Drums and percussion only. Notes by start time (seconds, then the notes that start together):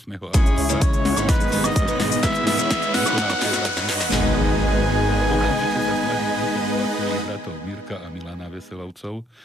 0.34 kick, snare, closed hi-hat, cabasa
0.46 closed hi-hat, cabasa
0.58 open hi-hat
0.70 closed hi-hat, cabasa
0.81 kick, closed hi-hat, cabasa
0.93 closed hi-hat, cabasa
1.05 snare, open hi-hat
1.17 closed hi-hat, cabasa, high woodblock
1.29 kick, snare, closed hi-hat, cabasa, high woodblock
1.40 closed hi-hat, cabasa
1.52 open hi-hat
1.64 snare, closed hi-hat, cabasa, high woodblock
1.76 kick, closed hi-hat, cabasa
1.88 closed hi-hat, cabasa
2.00 snare, open hi-hat
2.12 cabasa
2.23 kick, snare, closed hi-hat, cabasa
2.35 closed hi-hat, cabasa
2.47 snare, open hi-hat
2.59 closed hi-hat, cabasa
2.71 kick, snare, closed hi-hat, cabasa
2.82 closed hi-hat, cabasa
2.94 snare, open hi-hat
3.06 closed hi-hat, cabasa, high woodblock
3.18 kick, snare, closed hi-hat, cabasa
3.30 snare, closed hi-hat, cabasa, high woodblock
3.41 snare, open hi-hat
3.53 snare, closed hi-hat, cabasa
3.65 kick, snare, closed hi-hat, cabasa
3.77 snare, closed hi-hat, cabasa
3.89 snare, open hi-hat
4.01 snare, cabasa
4.12 snare, clap